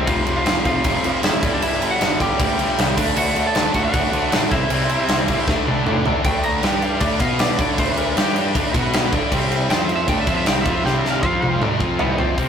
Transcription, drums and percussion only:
0.07 kick, crash
0.27 crash
0.46 snare, crash
0.65 kick, crash
0.84 kick, crash
1.04 crash
1.23 snare, crash
1.43 kick, crash
1.62 crash
1.82 crash
2.01 snare, crash
2.20 kick, crash
2.39 kick, crash
2.59 crash
2.79 snare, crash
2.98 kick, crash
3.16 crash
3.36 crash
3.55 snare, crash
3.74 kick, crash
3.94 kick, crash
4.13 crash
4.32 snare, crash
4.51 kick, crash
4.70 crash
4.89 crash
5.08 snare, crash
5.28 kick, crash
5.48 kick, snare
5.67 high tom
5.87 mid tom
6.06 floor tom
6.24 kick, crash
6.43 crash
6.63 snare, crash
6.82 crash
7.00 kick, crash
7.20 kick, crash
7.39 snare, crash
7.59 kick, crash
7.78 kick, crash
7.97 crash
8.17 snare, crash
8.36 crash
8.55 kick, crash
8.74 kick, crash
8.93 snare, crash
9.13 kick, crash
9.32 kick, crash
9.52 crash
9.70 snare, crash
9.89 crash
10.08 kick, crash
10.27 kick, crash
10.46 snare, crash
10.66 kick, crash
10.86 snare
11.05 snare
11.23 kick
11.42 high tom
11.62 mid tom
11.80 kick
11.99 floor tom
12.18 floor tom
12.38 kick, open hi-hat

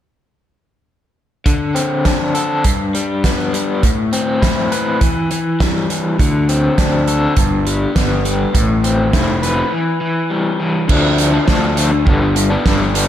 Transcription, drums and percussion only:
1.46 kick, closed hi-hat
1.76 closed hi-hat
2.05 kick, snare, closed hi-hat
2.35 closed hi-hat
2.64 kick, closed hi-hat
2.95 closed hi-hat
3.24 kick, snare, closed hi-hat
3.54 closed hi-hat
3.83 kick, closed hi-hat
4.13 closed hi-hat
4.42 kick, snare, closed hi-hat
4.72 closed hi-hat
5.01 kick, closed hi-hat
5.31 closed hi-hat
5.60 kick, snare, closed hi-hat
5.90 closed hi-hat
6.19 kick, closed hi-hat
6.49 closed hi-hat
6.78 kick, snare, closed hi-hat
7.08 closed hi-hat
7.37 kick, closed hi-hat
7.67 closed hi-hat
7.96 kick, snare, closed hi-hat
8.25 closed hi-hat
8.55 kick, closed hi-hat
8.84 closed hi-hat
9.13 kick, snare, closed hi-hat
9.43 closed hi-hat
10.89 kick, crash
11.18 closed hi-hat
11.48 kick, snare
11.77 closed hi-hat
12.07 kick
12.36 closed hi-hat
12.66 kick, snare
12.95 closed hi-hat

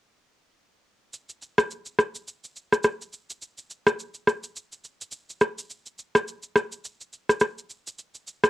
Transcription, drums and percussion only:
1.13 shaker
1.29 shaker
1.42 shaker
1.58 cross-stick, shaker
1.71 shaker
1.85 shaker
1.99 cross-stick, shaker
2.15 shaker
2.28 shaker
2.44 shaker
2.56 shaker
2.72 cross-stick, shaker
2.83 cross-stick, shaker
3.01 shaker
3.13 shaker
3.30 shaker
3.42 shaker
3.58 shaker
3.70 shaker
3.87 cross-stick, shaker
3.99 shaker
4.14 shaker
4.27 cross-stick, shaker
4.43 shaker
4.56 shaker
4.72 shaker
4.84 shaker
5.01 shaker
5.12 shaker
5.30 shaker
5.41 cross-stick, shaker
5.59 shaker
5.70 shaker
5.86 shaker
5.99 shaker
6.15 cross-stick, shaker
6.28 shaker
6.43 shaker
6.56 cross-stick, shaker
6.72 shaker
6.85 shaker
7.01 shaker
7.13 shaker
7.29 cross-stick, shaker
7.40 cross-stick, shaker
7.58 shaker
7.70 shaker
7.87 shaker
7.98 shaker
8.15 shaker
8.27 shaker
8.44 cross-stick, shaker

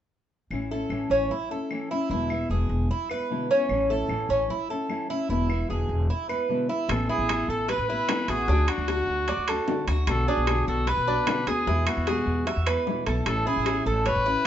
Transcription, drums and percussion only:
0.51 claves
0.90 claves
1.71 claves
2.30 claves
3.10 claves
3.69 claves
4.09 claves
4.90 claves
5.50 claves
6.30 claves
6.89 high bongo, high timbale, claves
7.09 high bongo
7.29 high bongo, high timbale, claves
7.68 high bongo, high timbale
7.89 high bongo
8.08 high bongo, low bongo, high timbale, low timbale, claves
8.28 high bongo, high timbale
8.48 high bongo
8.68 high bongo, high timbale, claves
8.88 high bongo, high timbale
9.28 high bongo, high timbale
9.47 high bongo, high timbale, claves
9.68 high bongo, low bongo, low timbale
9.88 high bongo, high timbale
10.07 high bongo, high timbale, claves
10.28 high bongo
10.47 high bongo, high timbale, claves
10.87 high bongo, high timbale
11.07 high bongo
11.27 high bongo, low bongo, high timbale, low timbale, claves
11.47 high bongo, high timbale
11.67 high bongo
11.87 high bongo, high timbale, claves
12.07 high bongo, high timbale
12.47 high bongo, high timbale
12.66 high bongo, high timbale, claves
12.87 high bongo, low bongo
13.06 high bongo, high timbale
13.26 high bongo, high timbale, claves
13.46 high bongo
13.66 high bongo, high timbale, claves
14.06 high bongo, high timbale
14.26 high bongo

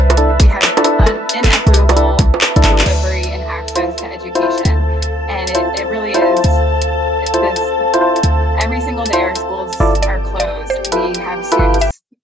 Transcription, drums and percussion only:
0.10 cross-stick, closed hi-hat, high bongo
0.17 closed hi-hat
0.40 kick, open hi-hat
0.62 clap
0.77 closed hi-hat, high bongo
0.84 open hi-hat, high bongo
1.07 cross-stick, closed hi-hat
1.29 open hi-hat
1.44 clap, closed hi-hat
1.52 clap
1.67 closed hi-hat
1.74 open hi-hat
1.89 cross-stick, open hi-hat, high bongo
1.97 closed hi-hat
2.19 kick, open hi-hat
2.34 high bongo
2.41 clap
2.56 closed hi-hat
2.64 clap, open hi-hat
2.79 clap, closed hi-hat
2.86 closed hi-hat, crash
3.23 closed hi-hat
3.68 closed hi-hat
3.75 closed hi-hat
3.98 closed hi-hat
4.35 closed hi-hat
4.58 closed hi-hat
4.65 closed hi-hat
5.02 closed hi-hat
5.47 closed hi-hat
5.55 closed hi-hat
5.77 closed hi-hat
6.14 closed hi-hat
6.37 closed hi-hat
6.44 closed hi-hat
6.82 closed hi-hat
7.26 closed hi-hat
7.34 closed hi-hat
7.56 closed hi-hat
7.94 closed hi-hat
8.16 closed hi-hat
8.23 closed hi-hat
8.61 closed hi-hat
9.06 closed hi-hat
9.13 closed hi-hat
9.35 closed hi-hat
9.73 closed hi-hat
9.95 closed hi-hat
10.03 closed hi-hat
10.40 closed hi-hat
10.85 closed hi-hat
10.92 closed hi-hat
11.14 closed hi-hat
11.52 closed hi-hat
11.74 closed hi-hat
11.81 closed hi-hat

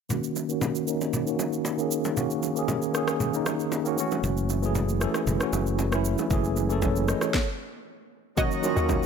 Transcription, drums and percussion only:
0.10 low conga, shaker
0.24 shaker
0.36 low bongo, shaker
0.49 shaker
0.61 high bongo, low bongo, low conga, shaker
0.75 shaker
0.88 shaker
1.01 high bongo, shaker
1.13 low conga, shaker
1.27 shaker
1.39 high bongo, low bongo, shaker
1.53 shaker
1.65 high bongo, shaker
1.79 shaker
1.91 shaker
2.05 low bongo, shaker
2.17 low conga, shaker
2.30 shaker
2.43 low bongo, shaker
2.56 shaker
2.68 high bongo, low bongo, low conga, shaker
2.82 shaker
2.94 cross-stick, shaker
3.08 cross-stick, high bongo, shaker
3.20 low conga, shaker
3.34 shaker
3.46 cross-stick, high bongo, low bongo, shaker
3.60 shaker
3.72 high bongo, shaker
3.85 shaker
3.98 shaker
4.11 low bongo, shaker
4.24 low conga, shaker
4.37 shaker
4.49 low bongo, shaker
4.63 shaker
4.75 high bongo, low bongo, low conga, shaker
4.89 shaker
5.01 cross-stick, shaker
5.14 cross-stick, high bongo, shaker
5.27 low conga, shaker
5.41 cross-stick, shaker
5.53 high bongo, low bongo, shaker
5.67 shaker
5.79 high bongo, shaker
5.92 cross-stick, shaker
6.05 shaker
6.18 low bongo, shaker
6.31 kick, low conga, shaker
6.44 shaker
6.56 low bongo, shaker
6.70 shaker
6.82 kick, high bongo, low bongo, low conga, shaker
6.96 shaker
7.08 cross-stick, shaker
7.21 cross-stick, high bongo, shaker
7.34 kick, snare
8.38 kick, low conga, shaker
8.51 shaker
8.63 low bongo, shaker
8.77 shaker
8.89 kick, high bongo, low bongo, low conga, shaker

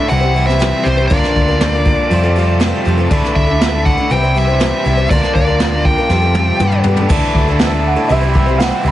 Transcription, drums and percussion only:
0.11 open hi-hat
0.36 open hi-hat
0.49 snare
0.61 snare, open hi-hat
0.86 open hi-hat
1.11 kick, open hi-hat
1.24 snare
1.36 kick, open hi-hat
1.61 snare, open hi-hat
1.85 kick, open hi-hat
2.11 open hi-hat
2.36 open hi-hat
2.60 snare, open hi-hat
2.86 open hi-hat
3.10 kick, open hi-hat
3.24 snare
3.36 kick, open hi-hat
3.61 snare, open hi-hat
3.86 kick, open hi-hat
4.11 open hi-hat
4.36 open hi-hat
4.60 snare, open hi-hat
4.86 open hi-hat
5.10 kick, open hi-hat
5.22 snare
5.35 kick, open hi-hat
5.60 snare, open hi-hat
5.85 kick, open hi-hat
6.09 snare
6.35 high tom
6.60 mid tom
6.71 mid tom
6.83 floor tom
6.96 floor tom
7.10 kick, crash
7.35 kick
7.60 snare, open hi-hat
8.10 open hi-hat
8.35 kick
8.60 snare, open hi-hat

